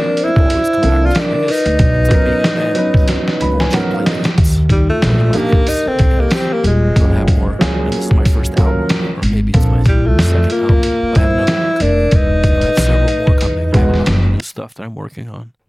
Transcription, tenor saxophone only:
Already playing: D4
0.23 E4
1.06 F4
1.19 D4
1.51 D#4
4.71 G3
4.90 A3
5.37 A#3
5.69 D#4
5.88 C4
6.20 A#3
6.34 C4
6.53 A#3
6.67 G#3
9.88 G3
10.07 A3
10.52 A#3
11.17 E4
11.82 D4
12.15 D#4

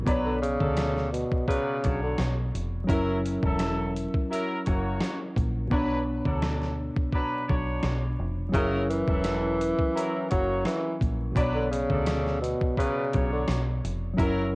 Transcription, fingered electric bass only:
0.07 B1
0.61 D2
1.85 B1
2.19 B1
2.55 F1
2.89 F#1
3.43 E1
4.67 F#1
5.37 A#1
5.71 B1
6.26 D2
7.50 B1
7.84 B1
8.19 F1
8.54 F#1
9.08 E1
10.32 F#1
11.01 A#1
11.36 B1
11.90 D2
13.15 B1
13.49 B1
13.84 F1
14.19 F#1

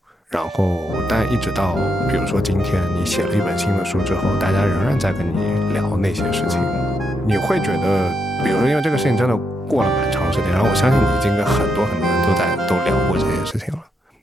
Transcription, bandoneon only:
0.36 D5
0.93 D#5
1.76 F5
2.59 D#5
3.13 C5
3.39 F5
3.98 D#5
4.80 C#5
5.36 D#5
6.19 F5
7.00 G#5
7.31 G5
9.79 G4 D5
10.35 C5 D#5
10.63 D#5 G5
10.91 C5 F5
11.45 C5 D#5
12.02 C5 G5
12.58 C5 F5
13.15 A#4 D#5

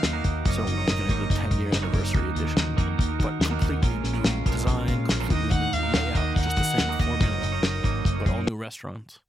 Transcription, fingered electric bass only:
0.03 D#2
0.24 D#2
0.46 F#1
0.67 F#1
0.88 F#1
1.09 G#1
1.30 F#1
1.51 F#2
1.72 F#1
1.93 F#1
2.15 D#2
2.35 D#2
2.57 D#2
2.78 F2
2.99 D#2
3.20 D#3
3.40 D#2
3.62 D#2
3.83 A#1
4.04 A#1
4.24 A#1
4.46 B1
4.67 A#1
4.88 A#2
5.09 A#1
5.30 D#2
5.73 D#2
5.94 D#2
6.15 D#2
6.36 D#2
6.57 D#3
6.79 D#2
7.00 D#2
7.21 F#1
7.42 F#1
7.62 F#1
7.84 G#1
8.05 F#1
8.26 F#2

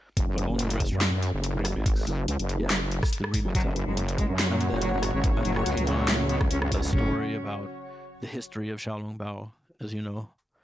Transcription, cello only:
3.55 F#3
3.66 F#2
3.76 F#2
3.87 G#3
3.97 F#2
4.08 F#2
4.18 G#3
4.29 F#2
4.39 F#2
4.50 F#3
4.60 F#2
4.72 F#2
4.81 F#3
4.93 F#2
5.03 F#2
5.14 C#3
5.24 F#2
5.35 F#2
5.45 F#3
5.56 F#2
5.66 F#2
5.77 F#3
5.87 F#2
5.99 F#2
6.08 A3
6.20 F#2
6.30 B3
6.41 F#2
6.51 C#4
6.62 F#2
6.72 F#2
6.83 F#2
6.93 C#4

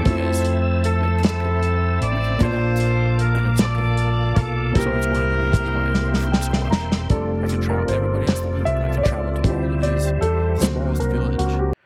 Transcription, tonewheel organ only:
Already playing: C5 A5
0.06 E5 E6
2.41 A#3 F5 D6
4.76 E5 G5 C6
7.11 C4 F4 A4 D5
9.43 G3 G4 C5 E5
10.61 C4 D4 F#4 A#4

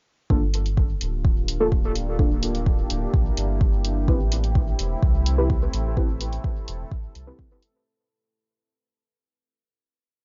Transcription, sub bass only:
0.30 G1
1.01 D1
2.90 D1
3.14 A#1
3.37 G1
4.08 A1
4.79 E1
5.03 C2
5.73 A1
6.68 E1
6.92 A1
7.15 C2

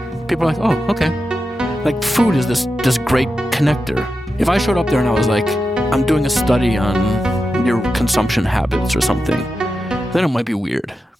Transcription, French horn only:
Already playing: A#3
1.60 G#3
2.20 F#3
2.49 B3
2.80 A#3
4.28 G#3
6.37 F#3
8.73 F#3
9.01 D#3
9.54 G#3
9.62 F#3

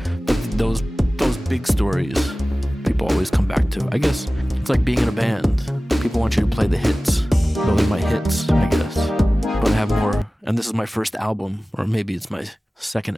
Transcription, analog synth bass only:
0.05 F2
0.29 F1
0.52 F1
0.64 F1
0.76 F1
0.99 F1
1.22 F1
1.46 F2
1.69 C#2
1.93 C#3
2.16 C#2
2.40 C#2
2.51 C#2
2.63 C#2
2.86 C#2
3.10 C#2
3.33 A#1
3.57 C2
3.80 C3
4.03 C2
4.27 C2
4.39 C2
4.50 C2
4.74 C2
4.97 C2
5.21 C3
5.44 C#2
5.67 C#3
5.91 C#2
6.14 C#2
6.26 C#2
6.38 C#2
6.61 C#2
6.85 C#2
7.08 C#2
7.32 D#2
7.43 D#2
7.67 D#2
7.79 D#2
8.02 D#2
8.25 D#2
8.49 D#3
8.72 D#2
8.96 D#2
9.19 G#1
9.31 G#1
9.54 G#1
9.66 G#1
9.89 G#1
10.13 G#1

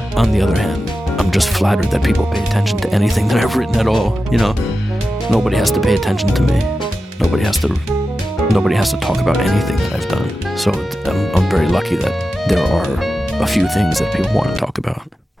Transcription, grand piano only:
0.43 D#3 G#3 C#4 F#4 A#4
1.06 D#3 G#3 C#4 F#4 A#4
2.01 D#3 G#3 C#4 F#4 A#4
3.29 F#3 B3 F4 A#4 C#5
4.56 D#3 G#3 C#4 F#4 B4
5.52 E3 A#3 D#4 G#4 C#5
6.28 C#3 F#3 B3 E4 A#4
7.23 D#3 G#3 C#4 F#4 B4
8.37 E3 A#3 D#4 G#4 C#5
9.33 C#3 F#3 B3 E4 A#4
10.09 C#3 B3 F4 F#4 G#4
11.04 D#3 G#3 C#4 F#4 A#4
11.56 F3 A#3 D#4 G#4 B4
12.64 A#2 F3 D#4 G#4 B4
14.44 D#3 G#3 C#4 F#4 A#4

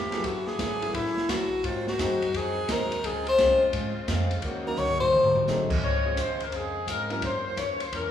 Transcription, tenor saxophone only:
Already playing: G4
0.26 F#4
0.47 G#4
0.94 E4
1.30 F#4
1.65 F4
1.89 F#4
2.36 G#4
2.71 A#4
3.05 G#4
3.28 C5
4.67 A#4
4.78 C#5
5.00 C5

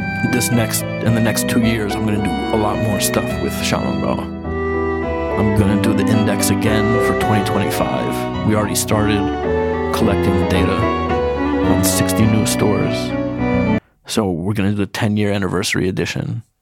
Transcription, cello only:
Already playing: E3
0.53 E3
1.08 F#3
1.35 G3
1.62 A3
2.17 A#3
2.73 A3
3.32 G3
4.46 G4
5.02 E4
5.58 D4
5.85 C4
6.12 B3
6.66 G4
7.21 F#4
7.76 D#4
8.90 D4
9.33 F#4
9.45 A4
9.73 G4
10.00 F4
10.42 D#4
10.55 C#4
10.82 E4
11.09 F#4
11.37 C#4
11.45 D4
11.52 C#4
11.61 D4
11.70 C#4
11.77 D4
11.86 C#4
12.22 B3
13.09 C#4
13.38 B3
13.66 A3

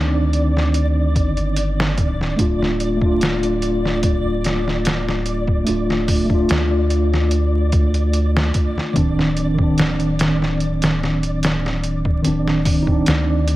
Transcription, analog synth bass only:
Already playing: D2
1.16 G1
1.98 D1
2.39 D1
5.68 D1
6.50 D2
8.96 D1
12.26 D1
13.08 D2

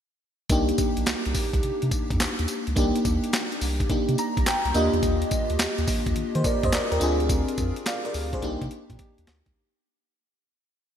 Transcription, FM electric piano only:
0.50 A#3 D4 D#4 G4
2.76 A#3 D4 D#4 G4
3.90 A#3 D4 D#4 G4
4.19 A#5
4.47 G5
4.74 A#3 D4 F4 G4 D#5
6.35 C5
6.45 A#4 D5
6.64 C5 D#5
6.73 A#4 D5
6.91 G4 A#4
7.00 C4 D4 F4 G#4
7.86 D5 F5
8.05 A#4 D5
8.34 G#4 C5
8.42 A#3 D4 D#4 G4

